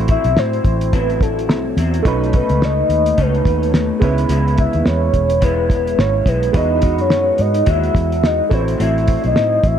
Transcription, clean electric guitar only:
0, 0, Header, 1, 2, 480
1, 0, Start_track
1, 0, Tempo, 562324
1, 1750, Time_signature, 4, 2, 24, 8
1, 8352, End_track
2, 0, Start_track
2, 0, Title_t, "Clean electric guitar"
2, 0, Program_c, 0, 27
2, 0, Note_on_c, 0, 54, 72
2, 76, Note_on_c, 0, 64, 55
2, 83, Note_on_c, 0, 60, 42
2, 90, Note_off_c, 0, 54, 0
2, 93, Note_on_c, 0, 54, 39
2, 793, Note_off_c, 0, 54, 0
2, 793, Note_off_c, 0, 60, 0
2, 793, Note_off_c, 0, 64, 0
2, 793, Note_on_c, 0, 45, 78
2, 796, Note_on_c, 0, 54, 83
2, 804, Note_on_c, 0, 60, 84
2, 804, Note_on_c, 0, 64, 75
2, 1503, Note_off_c, 0, 64, 0
2, 1511, Note_off_c, 0, 45, 0
2, 1512, Note_off_c, 0, 60, 0
2, 1513, Note_on_c, 0, 64, 51
2, 1522, Note_on_c, 0, 60, 50
2, 1529, Note_off_c, 0, 54, 0
2, 1533, Note_on_c, 0, 54, 52
2, 1751, Note_off_c, 0, 64, 0
2, 1752, Note_on_c, 0, 47, 86
2, 1755, Note_off_c, 0, 54, 0
2, 1756, Note_off_c, 0, 60, 0
2, 1758, Note_on_c, 0, 57, 96
2, 1763, Note_on_c, 0, 61, 98
2, 1763, Note_on_c, 0, 63, 91
2, 1983, Note_off_c, 0, 63, 0
2, 1991, Note_off_c, 0, 47, 0
2, 1992, Note_off_c, 0, 61, 0
2, 1993, Note_on_c, 0, 63, 49
2, 1994, Note_off_c, 0, 57, 0
2, 2002, Note_on_c, 0, 61, 47
2, 2010, Note_on_c, 0, 57, 45
2, 2706, Note_off_c, 0, 57, 0
2, 2709, Note_on_c, 0, 47, 71
2, 2711, Note_off_c, 0, 63, 0
2, 2712, Note_off_c, 0, 61, 0
2, 2716, Note_on_c, 0, 57, 80
2, 2716, Note_on_c, 0, 61, 89
2, 2722, Note_on_c, 0, 63, 89
2, 3423, Note_off_c, 0, 63, 0
2, 3427, Note_on_c, 0, 64, 59
2, 3429, Note_off_c, 0, 47, 0
2, 3433, Note_off_c, 0, 57, 0
2, 3436, Note_off_c, 0, 61, 0
2, 3439, Note_on_c, 0, 59, 52
2, 3447, Note_on_c, 0, 56, 55
2, 3658, Note_off_c, 0, 56, 0
2, 3660, Note_on_c, 0, 49, 78
2, 3668, Note_off_c, 0, 64, 0
2, 3668, Note_on_c, 0, 56, 90
2, 3671, Note_off_c, 0, 59, 0
2, 3681, Note_on_c, 0, 59, 94
2, 3688, Note_on_c, 0, 64, 91
2, 4607, Note_off_c, 0, 49, 0
2, 4617, Note_on_c, 0, 49, 70
2, 4621, Note_off_c, 0, 56, 0
2, 4623, Note_off_c, 0, 59, 0
2, 4625, Note_on_c, 0, 56, 82
2, 4626, Note_off_c, 0, 64, 0
2, 4626, Note_on_c, 0, 59, 82
2, 4630, Note_on_c, 0, 64, 82
2, 5337, Note_off_c, 0, 64, 0
2, 5341, Note_on_c, 0, 64, 49
2, 5343, Note_off_c, 0, 49, 0
2, 5345, Note_off_c, 0, 59, 0
2, 5349, Note_on_c, 0, 59, 51
2, 5355, Note_off_c, 0, 56, 0
2, 5359, Note_on_c, 0, 56, 44
2, 5572, Note_off_c, 0, 56, 0
2, 5576, Note_on_c, 0, 52, 82
2, 5583, Note_off_c, 0, 59, 0
2, 5583, Note_on_c, 0, 56, 78
2, 5585, Note_off_c, 0, 64, 0
2, 5587, Note_on_c, 0, 63, 85
2, 5590, Note_on_c, 0, 66, 89
2, 5809, Note_off_c, 0, 66, 0
2, 5819, Note_on_c, 0, 66, 50
2, 5822, Note_off_c, 0, 52, 0
2, 5822, Note_off_c, 0, 63, 0
2, 5826, Note_off_c, 0, 56, 0
2, 5832, Note_on_c, 0, 63, 47
2, 5837, Note_on_c, 0, 56, 42
2, 6534, Note_off_c, 0, 56, 0
2, 6539, Note_on_c, 0, 52, 71
2, 6545, Note_on_c, 0, 56, 70
2, 6550, Note_off_c, 0, 63, 0
2, 6550, Note_off_c, 0, 66, 0
2, 6553, Note_on_c, 0, 66, 85
2, 7256, Note_off_c, 0, 66, 0
2, 7259, Note_on_c, 0, 64, 57
2, 7266, Note_off_c, 0, 56, 0
2, 7271, Note_on_c, 0, 60, 48
2, 7276, Note_on_c, 0, 54, 42
2, 7301, Note_off_c, 0, 52, 0
2, 7493, Note_on_c, 0, 45, 71
2, 7497, Note_off_c, 0, 54, 0
2, 7503, Note_off_c, 0, 64, 0
2, 7506, Note_off_c, 0, 60, 0
2, 7507, Note_on_c, 0, 54, 80
2, 7516, Note_on_c, 0, 60, 86
2, 7524, Note_on_c, 0, 64, 84
2, 8352, Note_off_c, 0, 45, 0
2, 8352, Note_off_c, 0, 54, 0
2, 8352, Note_off_c, 0, 60, 0
2, 8352, Note_off_c, 0, 64, 0
2, 8352, End_track
0, 0, End_of_file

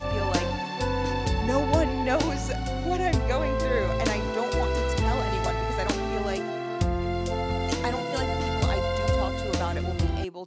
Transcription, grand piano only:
0, 0, Header, 1, 2, 480
1, 0, Start_track
1, 0, Tempo, 927357
1, 1618, Time_signature, 4, 2, 24, 8
1, 2578, Tempo, 913242
1, 5344, End_track
2, 0, Start_track
2, 0, Title_t, "Grand piano"
2, 0, Program_c, 0, 0
2, 0, Control_c, 0, 64, 127
2, 0, Note_on_c, 0, 54, 70
2, 0, Note_on_c, 0, 60, 53
2, 168, Note_off_c, 0, 54, 0
2, 176, Note_on_c, 0, 54, 57
2, 402, Note_off_c, 0, 60, 0
2, 410, Note_on_c, 0, 60, 56
2, 641, Note_off_c, 0, 54, 0
2, 649, Note_on_c, 0, 54, 48
2, 888, Note_off_c, 0, 60, 0
2, 896, Note_on_c, 0, 60, 52
2, 1130, Note_off_c, 0, 54, 0
2, 1138, Note_on_c, 0, 54, 54
2, 1375, Note_off_c, 0, 60, 0
2, 1382, Note_on_c, 0, 60, 48
2, 1605, Note_off_c, 0, 54, 0
2, 1613, Note_off_c, 0, 60, 0
2, 1622, Note_on_c, 0, 57, 70
2, 1623, Control_c, 0, 64, 0
2, 1708, Control_c, 0, 64, 127
2, 1860, Note_on_c, 0, 64, 50
2, 2096, Note_off_c, 0, 57, 0
2, 2104, Note_on_c, 0, 57, 58
2, 2338, Note_off_c, 0, 64, 0
2, 2346, Note_on_c, 0, 64, 57
2, 2574, Note_off_c, 0, 57, 0
2, 2582, Note_on_c, 0, 57, 52
2, 2829, Note_on_c, 0, 76, 58
2, 3053, Note_off_c, 0, 57, 0
2, 3061, Note_on_c, 0, 57, 63
2, 3283, Note_off_c, 0, 64, 0
2, 3306, Note_on_c, 0, 67, 54
2, 3523, Note_off_c, 0, 76, 0
2, 3525, Note_off_c, 0, 57, 0
2, 3535, Note_off_c, 0, 67, 0
2, 3541, Note_on_c, 0, 53, 67
2, 3545, Control_c, 0, 64, 0
2, 3630, Control_c, 0, 64, 127
2, 3782, Note_on_c, 0, 60, 52
2, 4020, Note_on_c, 0, 52, 61
2, 4250, Note_off_c, 0, 60, 0
2, 4258, Note_on_c, 0, 60, 63
2, 4731, Note_off_c, 0, 60, 0
2, 4739, Note_on_c, 0, 60, 62
2, 4957, Note_off_c, 0, 52, 0
2, 4970, Note_off_c, 0, 53, 0
2, 4977, Note_on_c, 0, 53, 63
2, 5204, Note_off_c, 0, 60, 0
2, 5210, Note_off_c, 0, 53, 0
2, 5219, Note_on_c, 0, 52, 68
2, 5224, Control_c, 0, 64, 0
2, 5305, Control_c, 0, 64, 127
2, 5344, Note_off_c, 0, 52, 0
2, 5344, End_track
0, 0, End_of_file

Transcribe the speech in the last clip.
feel like no one knows what I'm going through and I don't want to tell anyone because I don't feel like I don't feel like the people I do talk to about it will be able